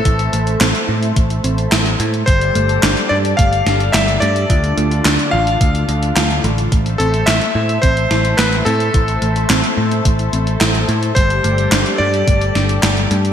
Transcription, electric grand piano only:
\new Staff \with { instrumentName = "Electric grand piano" } { \time 4/4 \key a \minor \tempo 4 = 108 a'4 r2. | c''4. d''8 f''4 e''8 d''8~ | d''4. f''2 r8 | r8 a'8 e''4 c''4 b'8 a'8~ |
a'4 r2. | c''4. d''2~ d''8 | }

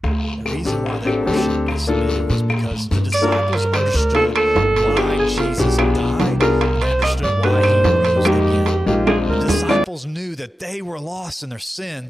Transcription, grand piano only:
\new Staff \with { instrumentName = "Grand piano" } { \time 4/4 \key g \minor \tempo 4 = 146 r4. <c' d' g' a'>8. r16 <c' d' g' a'>16 r16 <c' d' g' a'>16 <c' d' g' a'>8. | r8 <bes d' f' a'>4. r4. r16 <bes d' f' bes'>16 | r2 <bes d' f' a'>4~ <bes d' f' a'>16 r8 <bes d' f' a'>16 | <b d' f' aes'>4 r8 <b d' f' aes'>16 r16 <b d' f' aes'>4 r8 <b d' f' aes'>8 |
r2 <bes d' ees' g'>4~ <bes d' ees' g'>16 r8 <bes d' ees' g'>16 | <aes bes ees' g'>4 r8 <aes bes ees' g'>16 r16 <aes c' d' f'>4 r8 <aes c' d' f'>8 | }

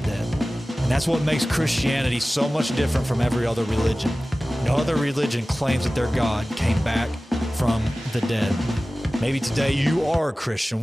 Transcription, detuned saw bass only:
\new Staff \with { instrumentName = "Detuned saw bass" } { \clef bass \time 4/4 \key bes \major \tempo 4 = 165 bes,,4. r8 c,8 bes,,4 r8 | bes,,4. r2 ees,8 | c,4. r8 d,8 c,4 r8 | c,4. r2 f,8 |
d,4. r8 e,8 d,4 r8 | d,4. r4. f,8 a,,8 | g,,4. r8 a,,8 g,,4 r8 | }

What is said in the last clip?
dead. And that's what makes Christianity so much different from every other religion. No other religion claims that their God came back from the dead. Maybe today you are a Christian.